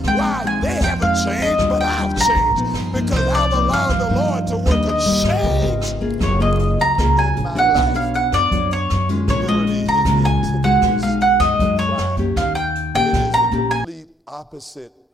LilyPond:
<<
  \new Staff \with { instrumentName = "Mandolin" } { \time 4/4 \key ees \major \tempo 4 = 156 g''4 aes''4 g''8 f''4 ees''8~ | ees''8 g''4 bes''2 r8 | c''8 d''4 f''2~ f''8 | ees''8 ees''2. r8 |
\key fis \major cis''8 dis''4 ais''4 gis''4 fis''8~ | fis''8 eis''8 fis''8 d''4 cis''4 r8 | cis''8 dis''4 ais''4 gis''4 fis''8~ | fis''8 eis''8 fis''8 dis''4 cis''4 r8 |
eis''8 g''4 g''4 ais''4 gis''8 | }
  \new Staff \with { instrumentName = "Nylon-string guitar" } { \time 4/4 \key ees \major << { <aes c' ees'>8 r8 <aes c' ees'>4 r8 <aes c' ees'>4. | <g d' f'>4 <g d' f'>4 r8 <f ces' ees'>4 <f ais dis'>8~ | <f ais dis'>4 <f bes ees'>4. <f bes ees'>4. | <g bes d'>4 <g bes>4 <ces' f' bes'>8 <ces' f' bes'>4 <bes f' aes'>8~ |
\key fis \major <bes f' aes'>8 <ais eis' gis'>4. <ais eis' gis'>4. <d' fis' cis''>8~ | <d' fis' cis''>8 <d' fis' cis''>4. <d' fis' cis''>4 r8 <gis cis' eis'>8~ | <gis cis' eis'>8 <gis cis' eis'>4. <gis cis' eis'>4. <gis dis' fis'>8~ | <gis dis' fis'>8 <gis dis' fis'>4. <gis dis' fis'>4 r8 <ais cis' g'>8~ |
<ais cis' g'>8 r4 <ais cis' g'>4. <ais cis' g'>8 r8 | } \\ { bes,2 f2 | ees2 bes,4 r4 | c2 g,2 | ees2 des2 |
fis2 cis2 | b2 fis2 | ais,2 ais,2 | b,2 fis2 |
dis2 ais,2 | } >> }
  \new Staff \with { instrumentName = "Upright bass" } { \clef bass \time 4/4 \key ees \major bes,,4. f,8 f,8 f,4. | ees,4. bes,,8 bes,,8 bes,,8 g,4 | c,4. g,8 g,8 g,4. | ees,4. aes,8 des,8 aes,,4. |
\key fis \major fis,,4. cis,8 cis,4 ais,,4 | b,,4. fis,8 fis,4 fis,4 | ais,,4. cis,8 cis,4 cis,4 | b,,4. fis,8 fis,4 fis,4 |
dis,4. ais,,8 ais,,4 ais,,4 | }
  \new DrumStaff \with { instrumentName = "Drums" } \drummode { \time 4/4 <hh bd ss>8 hh8 hh8 <hh bd>8 <hh bd ss>8 hh8 hh8 <hh bd>8 | <hh bd ss>8 hh8 hh8 <hh bd ss>8 <hh bd>8 hh8 <hh ss>8 <hh bd>8 | <hh bd ss>8 hh8 hh8 <hh bd>8 <hh bd ss>8 hh8 hh8 <hh bd>8 | <hh bd ss>8 hh8 hh8 <hh bd ss>8 <hh bd>8 hh8 <hh ss>8 <hh bd>8 |
<hh bd ss>8 hh8 hh8 hh8 <hh bd ss>8 hh8 hh8 hh8 | <hh bd ss>8 hh8 hh8 <hh ss>8 <hh bd>8 hh8 <hh ss>8 hh8 | <hh bd ss>8 hh8 hh8 hh8 <hh bd ss>8 hh8 hh8 hh8 | <hh bd ss>8 hh8 hh8 <hh bd ss>8 <hh bd>8 hh8 <hh ss>8 <hh bd>8 |
<hh bd ss>8 hh8 hh8 hh8 <hh bd ss>8 hh8 hh8 hh8 | }
>>